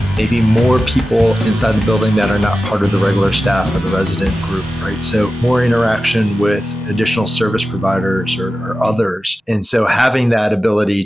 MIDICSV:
0, 0, Header, 1, 4, 480
1, 0, Start_track
1, 0, Tempo, 408998
1, 1170, Time_signature, 4, 2, 24, 8
1, 11389, End_track
2, 0, Start_track
2, 0, Title_t, "Distorted electric guitar"
2, 0, Program_c, 0, 30
2, 0, Note_on_c, 0, 43, 105
2, 192, Note_off_c, 0, 43, 0
2, 197, Note_on_c, 0, 40, 108
2, 676, Note_off_c, 0, 40, 0
2, 681, Note_on_c, 0, 43, 88
2, 915, Note_on_c, 0, 50, 104
2, 918, Note_off_c, 0, 43, 0
2, 1156, Note_off_c, 0, 50, 0
2, 1401, Note_on_c, 0, 45, 109
2, 1872, Note_off_c, 0, 45, 0
2, 1877, Note_on_c, 0, 48, 106
2, 2117, Note_off_c, 0, 48, 0
2, 2124, Note_on_c, 0, 45, 105
2, 2601, Note_off_c, 0, 45, 0
2, 2605, Note_on_c, 0, 48, 93
2, 2841, Note_off_c, 0, 48, 0
2, 2841, Note_on_c, 0, 55, 116
2, 3079, Note_off_c, 0, 55, 0
2, 3331, Note_on_c, 0, 45, 112
2, 3804, Note_off_c, 0, 45, 0
2, 3809, Note_on_c, 0, 48, 107
2, 4033, Note_off_c, 0, 48, 0
2, 4047, Note_on_c, 0, 48, 116
2, 4291, Note_off_c, 0, 48, 0
2, 4291, Note_on_c, 0, 52, 114
2, 4995, Note_on_c, 0, 40, 94
2, 5004, Note_off_c, 0, 52, 0
2, 5020, Note_on_c, 0, 47, 104
2, 5039, Note_on_c, 0, 52, 97
2, 10419, Note_off_c, 0, 40, 0
2, 10444, Note_off_c, 0, 47, 0
2, 10463, Note_off_c, 0, 52, 0
2, 11389, End_track
3, 0, Start_track
3, 0, Title_t, "Picked electric bass"
3, 0, Program_c, 1, 34
3, 0, Note_on_c, 1, 31, 80
3, 192, Note_off_c, 1, 31, 0
3, 207, Note_on_c, 1, 28, 95
3, 655, Note_off_c, 1, 28, 0
3, 698, Note_on_c, 1, 31, 99
3, 918, Note_off_c, 1, 31, 0
3, 928, Note_on_c, 1, 38, 88
3, 1153, Note_off_c, 1, 38, 0
3, 1407, Note_on_c, 1, 33, 104
3, 1856, Note_off_c, 1, 33, 0
3, 1893, Note_on_c, 1, 36, 92
3, 2115, Note_off_c, 1, 36, 0
3, 2134, Note_on_c, 1, 33, 106
3, 2580, Note_off_c, 1, 33, 0
3, 2618, Note_on_c, 1, 36, 101
3, 2838, Note_off_c, 1, 36, 0
3, 2853, Note_on_c, 1, 43, 97
3, 3076, Note_off_c, 1, 43, 0
3, 3337, Note_on_c, 1, 33, 100
3, 3781, Note_off_c, 1, 33, 0
3, 3810, Note_on_c, 1, 36, 86
3, 4034, Note_off_c, 1, 36, 0
3, 4052, Note_on_c, 1, 36, 107
3, 4275, Note_off_c, 1, 36, 0
3, 4295, Note_on_c, 1, 40, 94
3, 4966, Note_off_c, 1, 40, 0
3, 5011, Note_on_c, 1, 28, 94
3, 10387, Note_off_c, 1, 28, 0
3, 11389, End_track
4, 0, Start_track
4, 0, Title_t, "Drums"
4, 191, Note_on_c, 9, 51, 94
4, 200, Note_on_c, 9, 36, 104
4, 308, Note_off_c, 9, 51, 0
4, 317, Note_off_c, 9, 36, 0
4, 433, Note_on_c, 9, 51, 89
4, 550, Note_off_c, 9, 51, 0
4, 672, Note_on_c, 9, 51, 119
4, 679, Note_on_c, 9, 38, 107
4, 789, Note_off_c, 9, 51, 0
4, 796, Note_off_c, 9, 38, 0
4, 920, Note_on_c, 9, 51, 79
4, 923, Note_on_c, 9, 36, 100
4, 1037, Note_off_c, 9, 51, 0
4, 1041, Note_off_c, 9, 36, 0
4, 1165, Note_on_c, 9, 36, 121
4, 1166, Note_on_c, 9, 51, 117
4, 1283, Note_off_c, 9, 36, 0
4, 1283, Note_off_c, 9, 51, 0
4, 1404, Note_on_c, 9, 51, 84
4, 1406, Note_on_c, 9, 36, 110
4, 1522, Note_off_c, 9, 51, 0
4, 1523, Note_off_c, 9, 36, 0
4, 1645, Note_on_c, 9, 51, 109
4, 1652, Note_on_c, 9, 38, 125
4, 1762, Note_off_c, 9, 51, 0
4, 1769, Note_off_c, 9, 38, 0
4, 1886, Note_on_c, 9, 51, 81
4, 1888, Note_on_c, 9, 36, 111
4, 2004, Note_off_c, 9, 51, 0
4, 2006, Note_off_c, 9, 36, 0
4, 2127, Note_on_c, 9, 51, 108
4, 2130, Note_on_c, 9, 36, 104
4, 2244, Note_off_c, 9, 51, 0
4, 2247, Note_off_c, 9, 36, 0
4, 2368, Note_on_c, 9, 51, 78
4, 2486, Note_off_c, 9, 51, 0
4, 2609, Note_on_c, 9, 51, 103
4, 2616, Note_on_c, 9, 38, 117
4, 2726, Note_off_c, 9, 51, 0
4, 2733, Note_off_c, 9, 38, 0
4, 2846, Note_on_c, 9, 36, 104
4, 2846, Note_on_c, 9, 51, 76
4, 2963, Note_off_c, 9, 51, 0
4, 2964, Note_off_c, 9, 36, 0
4, 3092, Note_on_c, 9, 38, 67
4, 3210, Note_off_c, 9, 38, 0
4, 3325, Note_on_c, 9, 48, 79
4, 3442, Note_off_c, 9, 48, 0
4, 3450, Note_on_c, 9, 38, 74
4, 3566, Note_off_c, 9, 38, 0
4, 3566, Note_on_c, 9, 38, 88
4, 3683, Note_off_c, 9, 38, 0
4, 3796, Note_on_c, 9, 47, 82
4, 3913, Note_off_c, 9, 47, 0
4, 3918, Note_on_c, 9, 47, 71
4, 4035, Note_on_c, 9, 45, 85
4, 4036, Note_off_c, 9, 47, 0
4, 4152, Note_off_c, 9, 45, 0
4, 4281, Note_on_c, 9, 38, 101
4, 4399, Note_off_c, 9, 38, 0
4, 4402, Note_on_c, 9, 36, 86
4, 4519, Note_off_c, 9, 36, 0
4, 4526, Note_on_c, 9, 38, 92
4, 4643, Note_off_c, 9, 38, 0
4, 4767, Note_on_c, 9, 43, 110
4, 4884, Note_off_c, 9, 43, 0
4, 4887, Note_on_c, 9, 43, 99
4, 5005, Note_off_c, 9, 43, 0
4, 5005, Note_on_c, 9, 36, 109
4, 5006, Note_on_c, 9, 49, 99
4, 5122, Note_off_c, 9, 36, 0
4, 5123, Note_off_c, 9, 49, 0
4, 11389, End_track
0, 0, End_of_file